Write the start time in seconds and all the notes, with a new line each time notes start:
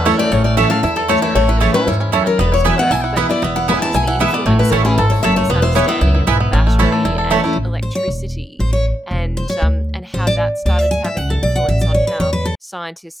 Already playing: E2 A3 C#4 A4
0.05 E3 A3 C#4 E4 C#5 A5
0.19 A3 D5
0.31 A1 A2 C#4 C#5
0.44 A3 D5
0.57 E3 A3 C#4 E4 C#5 E5 A5
0.70 C#4 E4 A4 F5
0.83 E2 E4 E5
0.96 A4
1.08 E3 A3 C#4 E4 C#5 A5
1.22 E4 E5
1.35 A1 A2 A3 C#5
1.48 E4 B4
1.60 E3 A3 C#4 E4 G#4 C#5 A5
1.74 C#4 E4 B4
1.87 E2 G#2 E4 C#5
2.00 C#4
2.12 F#2 A3 E4 C#5 A5
2.26 C#4 A#4
2.39 E1 E2 B3 B4
2.52 E4 C#5
2.64 E3 G#3 B3 E4 B4 E5 G#5
2.78 B3 E4 F#5
2.91 B1 B2 E4 G#5
3.04 E4 F#5
3.16 E3 G#3 B3 E4 B4 E5 G#5
3.29 B3 E4 D5
3.42 E1 E2 B3 E5
3.56 E4 F#5
3.68 E3 G#3 B3 E4 B4 G#5
3.82 E4 A5
3.94 B1 B2 E4 G#5
4.07 E4 F#5
4.19 E3 G#3 B3 E4 B4 E5 G#5
4.32 B3 E4 D5
4.46 A1 A2 A3 C#5
4.59 E4 B4
4.71 A1 E3 A3 C#4 E4 A4 C#5 A5
4.85 C#4 E4 G#4
4.97 G#1 G#2 A4
5.10 E4 C#5
5.23 F#1 F#2 A3 E4 A4 C#5 E5 A5
5.36 A3 C#5
5.49 E1 E2 B3 B4
5.62 E4 C5
5.75 E3 G#3 B3 E4 B4 C#5 G#5
5.88 B3 E4 E5
6.01 C#2 F#2 E4
6.15 E4
6.27 B1 G#2 B3 E4 B4 G#5
6.40 B3
6.53 A1 A2 C#4
6.67 A3
6.79 E3 A3 C#4 E4 C#5 A5
6.92 A4
7.05 E1 E2 E4
7.18 A4
7.30 E3 A3 C#4 E4 C#5 A5
7.44 C#4 E4
7.56 A1
7.83 C5
7.95 C#5
8.08 E1
8.59 A1 C5
8.73 C#5
9.11 E1
9.37 C5
9.50 C#5
9.62 D2
10.14 A1 C5
10.27 D5
10.66 D2 D5
10.79 E5
10.91 G#5
11.04 E5
11.17 C#2 F#5
11.30 A4
11.43 B1 D5
11.56 F#5
11.68 A1 E5
11.81 D5
11.94 C#5
12.07 B4
12.20 E2 C#5
12.33 B4
12.45 A4